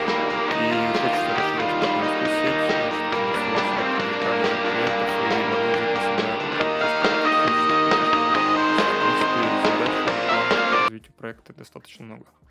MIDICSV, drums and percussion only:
0, 0, Header, 1, 2, 480
1, 0, Start_track
1, 0, Tempo, 435098
1, 1515, Time_signature, 4, 2, 24, 8
1, 12005, End_track
2, 0, Start_track
2, 0, Title_t, "Drums"
2, 84, Note_on_c, 9, 42, 68
2, 87, Note_on_c, 9, 38, 91
2, 194, Note_off_c, 9, 42, 0
2, 198, Note_off_c, 9, 38, 0
2, 328, Note_on_c, 9, 42, 53
2, 439, Note_off_c, 9, 42, 0
2, 563, Note_on_c, 9, 36, 88
2, 565, Note_on_c, 9, 42, 67
2, 673, Note_off_c, 9, 36, 0
2, 676, Note_off_c, 9, 42, 0
2, 802, Note_on_c, 9, 36, 68
2, 805, Note_on_c, 9, 42, 51
2, 912, Note_off_c, 9, 36, 0
2, 915, Note_off_c, 9, 42, 0
2, 1041, Note_on_c, 9, 42, 71
2, 1044, Note_on_c, 9, 38, 93
2, 1151, Note_off_c, 9, 42, 0
2, 1154, Note_off_c, 9, 38, 0
2, 1282, Note_on_c, 9, 42, 52
2, 1393, Note_off_c, 9, 42, 0
2, 1408, Note_on_c, 9, 38, 26
2, 1519, Note_off_c, 9, 38, 0
2, 1524, Note_on_c, 9, 36, 94
2, 1526, Note_on_c, 9, 42, 75
2, 1635, Note_off_c, 9, 36, 0
2, 1636, Note_off_c, 9, 42, 0
2, 1764, Note_on_c, 9, 36, 66
2, 1764, Note_on_c, 9, 42, 49
2, 1874, Note_off_c, 9, 36, 0
2, 1874, Note_off_c, 9, 42, 0
2, 2004, Note_on_c, 9, 42, 74
2, 2007, Note_on_c, 9, 38, 94
2, 2114, Note_off_c, 9, 42, 0
2, 2117, Note_off_c, 9, 38, 0
2, 2246, Note_on_c, 9, 42, 53
2, 2357, Note_off_c, 9, 42, 0
2, 2485, Note_on_c, 9, 36, 87
2, 2486, Note_on_c, 9, 42, 68
2, 2596, Note_off_c, 9, 36, 0
2, 2596, Note_off_c, 9, 42, 0
2, 2611, Note_on_c, 9, 38, 26
2, 2721, Note_off_c, 9, 38, 0
2, 2723, Note_on_c, 9, 42, 48
2, 2725, Note_on_c, 9, 36, 74
2, 2833, Note_off_c, 9, 42, 0
2, 2836, Note_off_c, 9, 36, 0
2, 2967, Note_on_c, 9, 42, 69
2, 2970, Note_on_c, 9, 38, 94
2, 3077, Note_off_c, 9, 42, 0
2, 3081, Note_off_c, 9, 38, 0
2, 3208, Note_on_c, 9, 42, 53
2, 3318, Note_off_c, 9, 42, 0
2, 3446, Note_on_c, 9, 42, 66
2, 3447, Note_on_c, 9, 36, 99
2, 3556, Note_off_c, 9, 42, 0
2, 3557, Note_off_c, 9, 36, 0
2, 3687, Note_on_c, 9, 36, 68
2, 3688, Note_on_c, 9, 42, 50
2, 3797, Note_off_c, 9, 36, 0
2, 3798, Note_off_c, 9, 42, 0
2, 3930, Note_on_c, 9, 42, 70
2, 3933, Note_on_c, 9, 38, 94
2, 4040, Note_off_c, 9, 42, 0
2, 4043, Note_off_c, 9, 38, 0
2, 4170, Note_on_c, 9, 42, 51
2, 4281, Note_off_c, 9, 42, 0
2, 4408, Note_on_c, 9, 42, 75
2, 4410, Note_on_c, 9, 36, 94
2, 4519, Note_off_c, 9, 42, 0
2, 4520, Note_off_c, 9, 36, 0
2, 4540, Note_on_c, 9, 38, 26
2, 4651, Note_off_c, 9, 38, 0
2, 4652, Note_on_c, 9, 36, 74
2, 4655, Note_on_c, 9, 42, 55
2, 4762, Note_off_c, 9, 36, 0
2, 4765, Note_off_c, 9, 42, 0
2, 4896, Note_on_c, 9, 42, 76
2, 4899, Note_on_c, 9, 38, 93
2, 5006, Note_off_c, 9, 42, 0
2, 5009, Note_off_c, 9, 38, 0
2, 5135, Note_on_c, 9, 42, 53
2, 5245, Note_off_c, 9, 42, 0
2, 5372, Note_on_c, 9, 36, 98
2, 5373, Note_on_c, 9, 42, 78
2, 5482, Note_off_c, 9, 36, 0
2, 5483, Note_off_c, 9, 42, 0
2, 5612, Note_on_c, 9, 36, 67
2, 5612, Note_on_c, 9, 42, 53
2, 5722, Note_off_c, 9, 42, 0
2, 5723, Note_off_c, 9, 36, 0
2, 5850, Note_on_c, 9, 42, 74
2, 5853, Note_on_c, 9, 38, 93
2, 5960, Note_off_c, 9, 42, 0
2, 5964, Note_off_c, 9, 38, 0
2, 6089, Note_on_c, 9, 42, 56
2, 6200, Note_off_c, 9, 42, 0
2, 6331, Note_on_c, 9, 42, 69
2, 6332, Note_on_c, 9, 36, 97
2, 6442, Note_off_c, 9, 36, 0
2, 6442, Note_off_c, 9, 42, 0
2, 6572, Note_on_c, 9, 36, 72
2, 6575, Note_on_c, 9, 42, 55
2, 6683, Note_off_c, 9, 36, 0
2, 6685, Note_off_c, 9, 42, 0
2, 6813, Note_on_c, 9, 42, 73
2, 6817, Note_on_c, 9, 38, 97
2, 6924, Note_off_c, 9, 42, 0
2, 6927, Note_off_c, 9, 38, 0
2, 7059, Note_on_c, 9, 42, 53
2, 7170, Note_off_c, 9, 42, 0
2, 7179, Note_on_c, 9, 38, 26
2, 7289, Note_off_c, 9, 38, 0
2, 7292, Note_on_c, 9, 36, 113
2, 7295, Note_on_c, 9, 46, 85
2, 7402, Note_off_c, 9, 36, 0
2, 7405, Note_off_c, 9, 46, 0
2, 7533, Note_on_c, 9, 46, 62
2, 7643, Note_off_c, 9, 46, 0
2, 7769, Note_on_c, 9, 46, 88
2, 7772, Note_on_c, 9, 38, 117
2, 7879, Note_off_c, 9, 46, 0
2, 7882, Note_off_c, 9, 38, 0
2, 8011, Note_on_c, 9, 46, 71
2, 8121, Note_off_c, 9, 46, 0
2, 8248, Note_on_c, 9, 46, 97
2, 8249, Note_on_c, 9, 36, 115
2, 8358, Note_off_c, 9, 46, 0
2, 8359, Note_off_c, 9, 36, 0
2, 8486, Note_on_c, 9, 46, 68
2, 8489, Note_on_c, 9, 36, 84
2, 8596, Note_off_c, 9, 46, 0
2, 8599, Note_off_c, 9, 36, 0
2, 8727, Note_on_c, 9, 46, 92
2, 8731, Note_on_c, 9, 38, 121
2, 8838, Note_off_c, 9, 46, 0
2, 8841, Note_off_c, 9, 38, 0
2, 8969, Note_on_c, 9, 36, 88
2, 8970, Note_on_c, 9, 46, 68
2, 9080, Note_off_c, 9, 36, 0
2, 9080, Note_off_c, 9, 46, 0
2, 9210, Note_on_c, 9, 36, 112
2, 9211, Note_on_c, 9, 46, 103
2, 9320, Note_off_c, 9, 36, 0
2, 9322, Note_off_c, 9, 46, 0
2, 9451, Note_on_c, 9, 46, 64
2, 9562, Note_off_c, 9, 46, 0
2, 9687, Note_on_c, 9, 46, 96
2, 9690, Note_on_c, 9, 38, 125
2, 9797, Note_off_c, 9, 46, 0
2, 9800, Note_off_c, 9, 38, 0
2, 9927, Note_on_c, 9, 46, 69
2, 10037, Note_off_c, 9, 46, 0
2, 10164, Note_on_c, 9, 46, 88
2, 10165, Note_on_c, 9, 36, 113
2, 10274, Note_off_c, 9, 46, 0
2, 10275, Note_off_c, 9, 36, 0
2, 10402, Note_on_c, 9, 46, 67
2, 10403, Note_on_c, 9, 36, 83
2, 10512, Note_off_c, 9, 46, 0
2, 10513, Note_off_c, 9, 36, 0
2, 10638, Note_on_c, 9, 46, 91
2, 10642, Note_on_c, 9, 38, 109
2, 10749, Note_off_c, 9, 46, 0
2, 10752, Note_off_c, 9, 38, 0
2, 10877, Note_on_c, 9, 46, 60
2, 10879, Note_on_c, 9, 36, 93
2, 10988, Note_off_c, 9, 46, 0
2, 10990, Note_off_c, 9, 36, 0
2, 11114, Note_on_c, 9, 49, 106
2, 11119, Note_on_c, 9, 36, 117
2, 11225, Note_off_c, 9, 49, 0
2, 11229, Note_off_c, 9, 36, 0
2, 11353, Note_on_c, 9, 46, 64
2, 11357, Note_on_c, 9, 38, 33
2, 11464, Note_off_c, 9, 46, 0
2, 11467, Note_off_c, 9, 38, 0
2, 11588, Note_on_c, 9, 46, 86
2, 11591, Note_on_c, 9, 38, 117
2, 11698, Note_off_c, 9, 46, 0
2, 11702, Note_off_c, 9, 38, 0
2, 11829, Note_on_c, 9, 46, 68
2, 11940, Note_off_c, 9, 46, 0
2, 11957, Note_on_c, 9, 38, 32
2, 12005, Note_off_c, 9, 38, 0
2, 12005, End_track
0, 0, End_of_file